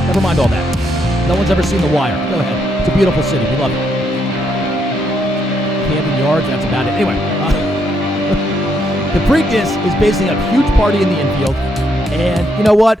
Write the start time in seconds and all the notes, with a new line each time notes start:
Already playing: F1 F2 C3 F3 A3 C4 F4 C5 G5 A5 D6
0.13 F1 F2 C3 F3 A3 C4 F4, snare, crash
0.17 F3
0.43 F1 F2 C3 F3 A3 C4 F4 F5, kick
0.48 C3
0.72 D#2 F2 C3 F3 A3 C4 F4, kick, crash
0.77 F3
1.02 A#1 F3 A3 C4 F4
1.07 C3
1.32 D2 F2 C3 F3 A3 C4 F4 C5, snare
1.36 F3
1.63 C3 F3 A3 C4 F4, snare
1.79 snare
1.92 C3 G3 C4 D#4 G4 D5 F5 C6 D6
2.23 C3 G3 C4 D#4 G4 D5
2.38 G3 C4 D#4 G4 D5
2.52 C3 G3 C4 D#4 G4 D#5
2.57 D5
2.68 C4 D#4 G4 D5
2.82 C3 G3 C4
2.98 C4 D#4 G4 D5
3.11 C3 G3 C4 D#4 D5
3.27 G3 C4 D#4 G4 D5
3.41 C3 G3 C4 D#4 G4
3.46 D5
3.57 G3 C4 D#4 G4 D5
3.71 C3 G3 C4 D#4 G4 C5 D5
3.87 G3 C4
4.01 C3 G3 C4 D#4 G4
4.05 D5
4.16 G3 C4 D#4 G4 D5
4.29 C3 G3 C4 D#4 G4 D5 F5
4.34 C4
4.60 C3 G3 C4 D#4 G4
4.64 D5
4.75 G3 C4 D#4 G4 D5
4.90 C3 G3 C4 D#4 G4 D5 D#5
5.05 C4 D#4 G4 D5
5.20 C3 G3 C4
5.34 C4 D#4 G4 D5
5.49 C3 G3 C4 D#4 D5
5.64 C4 D#4 G4 D5
5.69 G3
5.80 C3 G3 C4 D#4 G4 D5
5.93 C4 D#4 G4 D5
5.98 G3
6.08 C3 G3 C4 D#4 G4 D5
6.13 C4
6.24 G3 C4
6.39 C3 G3 C4 D#4 G4 D5
6.43 C4
6.53 C4 D#4 G4 D5
6.58 G3
6.68 G2 D3 F3 G3 B3 D4 F4 F5 B5 D6
6.72 G3 B4 D5
6.99 G2 D3 G3 D4 F4 B4 D5
7.13 G3 F4 B4 D5
7.18 D3
7.27 G2 D3 G3 D4 F4 B4 D5 D#5
7.32 G3
7.43 F4 B4 D5
7.58 G2 D3 G3
7.73 F4 B4 D5
7.87 G2 D3 F3 B3 D4 D5
8.02 D3 G3 F4 B4 D5
8.17 G2 D3 D4 F4 B4 D5
8.21 G3
8.32 D3 G3 F4 B4 D5
8.47 G2 D3 G3 D4 F4 B4 D5
8.51 G3
8.63 D3 G3
8.77 G2 D3 G3 D4 F4 B4 D5
8.92 D3 G3 B4 D5
8.96 F4
9.07 G2 D3 F3 G3 B3 D4 F4 B4 D5 F5
9.37 G2 D3 G3 D4 F4 B4 D5
9.52 D3 G3 F4 B4 D5
9.67 G2 D3 G3 D4 F4 B4 D5 G5
9.82 F4 B4 D5
9.97 G2 D3 G3
10.11 F4 B4 D5
10.27 G2 D3 F3 B3 D4 F5
10.41 G3 F4 B4 D5
10.46 D3
10.55 G2 D3 D4 F4 B4 D5 A5
10.60 G3
10.71 G3 F4 B4 D5
10.75 D3
10.86 G2 D3 G3 D4 F4 B4 D5
11.01 D3 G3
11.15 G2 D3 G3 D4 F4 B4 D5
11.31 D3 G3 F4 B4 D5
11.45 C2 C3 G3 C4 D#4 G4 D5 F5 C6, kick, open hi-hat
11.75 C2 C3 G3 C4 D#4 G4 D5, open hi-hat
11.79 C4
11.91 G3 C4 D#4 G4 D5
12.05 A#1 C3 G3 C4 D#4 G4 D5 D#5, snare, open hi-hat
12.19 C4 D#4 G4 D5
12.35 C3 G3 C4, kick, open hi-hat
12.50 C4 D#4 G4 D5
12.64 C2 C3 G3 C4 D#4 D5, kick, open hi-hat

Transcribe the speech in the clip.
Never mind all that. No one's ever seen The Wire. Go ahead. It's a beautiful city. We love it. Camden Yards, and that's about it. Anyway, uh, the Preakness is basically a huge party in the infield. And you know what?